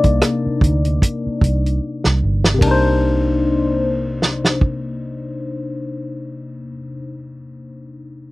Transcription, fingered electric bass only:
0.05 0.20 C2 medium
0.46 muted fingered electric bass stroke soft
0.62 0.98 D2 medium
1.27 muted fingered electric bass stroke soft
1.43 1.78 C2 medium
2.06 2.21 C2 medium
2.24 2.59 G1 medium
2.62 6.62 C2 medium

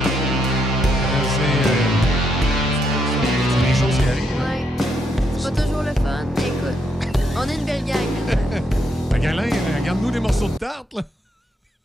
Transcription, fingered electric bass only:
0.00 1.60 C2 loud
1.64 2.01 A1 medium
2.03 2.40 F1 medium
2.42 3.17 D2 loud
3.22 3.59 B1 loud
3.62 3.98 C2 loud
4.00 5.54 E1 medium
5.57 5.94 G1 medium
5.96 6.33 E1 medium
6.38 7.12 F1 loud
7.15 7.52 E1 medium
7.56 8.31 A1 loud
8.33 9.48 E1 medium
9.52 10.27 B1 medium
10.29 10.57 E1 medium

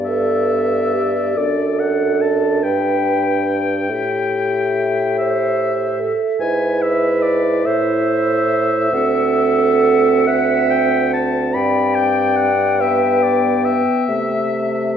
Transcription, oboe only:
0.05 1.39 E5 medium
1.37 1.81 D5 soft
1.79 2.23 F#5 soft
2.21 2.65 A5 soft
2.63 5.17 G5 medium
5.18 6.14 E5 medium
6.40 6.83 G#5 medium
6.82 7.24 E5 soft
7.22 7.67 D5 soft
7.65 10.26 E5 medium
10.27 10.69 F#5 medium
10.70 11.12 G5 medium
11.13 11.55 A5 medium
11.54 11.96 B5 medium
11.95 12.38 G5 medium
12.36 12.82 F#5 medium
12.81 13.24 E5 medium
13.23 13.66 D5 soft
13.65 14.97 E5 medium

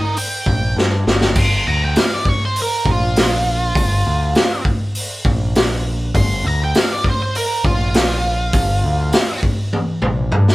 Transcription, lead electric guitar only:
0.00 0.14 A#4 medium
0.00 0.15 G5 medium
0.18 0.75 G5 loud
1.39 1.66 C6 loud
1.68 1.84 A#5 medium
1.84 2.00 G5 medium
2.00 2.12 F5 medium
2.14 2.29 D5 medium
2.29 2.42 C#5 medium
2.45 2.58 C5 medium
2.62 2.88 A#4 medium
2.91 4.64 F4 loud
6.16 6.44 C6 loud
6.48 6.61 A#5 medium
6.64 6.78 G5 medium
6.78 6.91 F5 loud
6.93 7.06 D5 loud
7.10 7.21 C5 loud
7.22 7.36 C5 loud
7.36 7.65 A#4 loud
7.65 9.40 F4 loud

